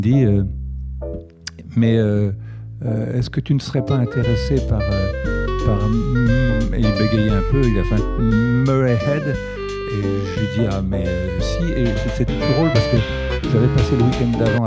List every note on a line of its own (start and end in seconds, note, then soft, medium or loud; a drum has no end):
0.11 1.10 C2 medium
0.11 0.31 D4 soft
0.11 0.31 G4 soft
0.11 0.31 C5 soft
0.11 0.32 E5 soft
1.01 1.13 E4 soft
1.01 1.13 G#4 soft
1.01 1.13 B4 soft
1.01 1.13 D5 medium
1.14 2.12 E2 medium
1.82 2.02 E4 soft
1.82 2.02 G#4 soft
1.82 2.02 B4 soft
1.82 2.02 D5 soft
2.16 3.15 A1 medium
2.85 3.05 D4 soft
2.85 3.05 G4 soft
2.85 3.05 C5 soft
2.85 3.05 E5 soft
3.19 4.18 A#1 medium
3.75 4.19 D4 soft
3.75 4.20 G4 soft
3.75 4.20 C5 soft
3.75 4.20 E5 soft
3.90 3.97 G#4 medium
4.06 4.13 G#4 medium
4.11 4.23 A#4 medium
4.22 5.20 C2 medium
4.22 4.55 B4 medium
4.22 kick soft
4.22 open hi-hat soft
4.56 4.76 B3 soft
4.56 4.76 E4 soft
4.56 4.76 A4 soft
4.56 4.76 D5 soft
4.56 closed hi-hat soft
4.80 4.91 D5 medium
4.90 5.10 B3 soft
4.90 5.10 E4 soft
4.90 5.10 A4 soft
4.90 5.10 B4 soft
4.90 5.11 D5 medium
4.90 open hi-hat soft
5.13 5.27 C5 medium
5.24 6.23 F#1 medium
5.24 5.44 A#3 soft
5.24 5.44 D#4 soft
5.24 5.44 G#4 soft
5.24 5.47 A#4 medium
5.24 5.44 C5 soft
5.24 kick soft
5.24 open hi-hat soft
5.47 5.95 F#4 medium
5.59 5.79 A#3 soft
5.59 5.79 D#4 soft
5.59 5.79 G#4 soft
5.59 5.79 C5 medium
5.59 closed hi-hat soft
5.80 open hi-hat soft
5.92 6.15 G#4 medium
5.92 open hi-hat soft
6.15 6.26 A#4 medium
6.26 6.91 F1 medium
6.26 6.59 C5 medium
6.26 kick soft
6.26 open hi-hat soft
6.48 6.60 A3 soft
6.48 6.60 D4 soft
6.48 6.60 G4 soft
6.48 6.60 C5 medium
6.61 closed hi-hat soft
6.82 6.94 A3 soft
6.82 6.94 D4 soft
6.82 6.94 G4 soft
6.82 6.94 C5 medium
6.82 6.95 D5 medium
6.82 snare soft
6.95 7.27 F#1 medium
6.95 7.16 D5 medium
6.95 open hi-hat soft
7.17 7.29 C5 medium
7.28 8.27 F1 medium
7.28 7.53 A4 medium
7.28 kick soft
7.28 open hi-hat soft
7.52 8.00 F4 medium
7.63 closed hi-hat soft
7.84 open hi-hat soft
7.97 8.17 C4 medium
7.97 8.17 D#4 soft
7.97 8.17 F#4 soft
7.97 8.21 F#4 medium
7.97 8.17 A4 medium
7.97 closed hi-hat soft
8.19 8.31 A4 medium
8.31 9.30 A#1 medium
8.31 8.63 A#4 medium
8.31 kick soft
8.31 open hi-hat soft
8.66 closed hi-hat soft
8.87 8.99 D5 medium
8.87 open hi-hat soft
9.00 9.20 G3 soft
9.00 9.20 C4 soft
9.00 9.20 F4 soft
9.00 9.20 A#4 soft
9.00 9.24 D5 medium
9.00 open hi-hat soft
9.22 9.35 C5 medium
9.34 10.32 G1 medium
9.34 9.58 B4 medium
9.34 kick soft
9.34 open hi-hat soft
9.57 10.03 G4 medium
9.69 closed hi-hat soft
9.90 open hi-hat soft
10.02 10.22 A3 medium
10.02 10.22 D4 soft
10.02 10.22 G4 soft
10.02 10.27 G4 medium
10.02 10.22 B4 soft
10.02 open hi-hat soft
10.25 10.36 A4 medium
10.36 11.35 C2 medium
10.36 10.68 B4 medium
10.36 kick soft
10.36 open hi-hat soft
10.58 10.69 C4 medium
10.58 10.70 F4 soft
10.58 10.70 B4 medium
10.58 10.70 D5 medium
10.71 closed hi-hat soft
10.92 11.03 C4 medium
10.92 11.04 F4 medium
10.92 11.04 B4 soft
10.92 11.04 D5 medium
11.05 11.25 C5 medium
11.05 open hi-hat soft
11.28 11.42 B4 medium
11.38 12.37 G1 medium
11.38 11.58 B3 medium
11.38 11.58 E4 soft
11.38 11.59 A4 soft
11.38 11.59 C5 medium
11.38 11.61 D5 medium
11.38 kick soft
11.38 open hi-hat soft
11.62 12.25 C5 medium
11.84 snare soft
11.96 snare medium
12.07 snare soft
12.27 12.39 A3 medium
12.27 12.40 D4 medium
12.27 12.40 G4 medium
12.27 12.40 B4 medium
12.27 kick medium
12.27 crash medium
12.41 12.74 A1 medium
12.41 12.63 D3 medium
12.41 12.64 D5 medium
12.41 kick soft
12.62 12.74 E3 medium
12.62 12.75 E5 medium
12.74 13.08 B1 medium
12.74 12.97 D3 medium
12.74 12.99 D5 loud
12.74 kick soft
12.74 snare medium
12.74 hi-hat pedal medium
12.74 ride medium
12.96 13.29 C3 medium
12.96 13.31 C5 medium
12.96 kick medium
12.96 crash medium
13.09 13.42 C2 medium
13.30 13.36 B2 medium
13.30 13.37 B4 medium
13.43 13.76 C#2 medium
13.43 14.29 G#2 medium
13.43 13.62 F3 medium
13.43 13.63 A#3 medium
13.43 13.63 D#4 medium
13.43 13.63 G#4 medium
13.43 14.30 G#4 medium
13.43 kick soft
13.43 ride medium
13.78 14.11 D#2 medium
13.78 kick soft
13.78 snare medium
13.78 hi-hat pedal medium
13.78 ride medium
13.99 14.31 F3 medium
13.99 14.31 A#3 medium
13.99 14.31 D#4 medium
13.99 14.32 G5 medium
13.99 ride soft
14.11 14.45 A#1 medium
14.11 kick soft
14.11 snare medium
14.11 hi-hat pedal medium
14.11 ride medium
14.33 14.44 E3 medium
14.33 14.45 A3 medium
14.33 14.45 D4 medium
14.33 14.45 G4 medium
14.33 ride soft
14.45 14.58 C2 medium
14.45 14.58 C3 medium
14.45 14.58 C5 medium
14.45 kick soft
14.45 ride medium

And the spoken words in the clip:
dit euh, mais euh, est-ce que tu ne serais pas intéressé par, par et il bégayait un peu, il a fait un Murrayhead, et je lui dis ah mais si, et c'était drôle parce que j'avais passé le week-end d'avant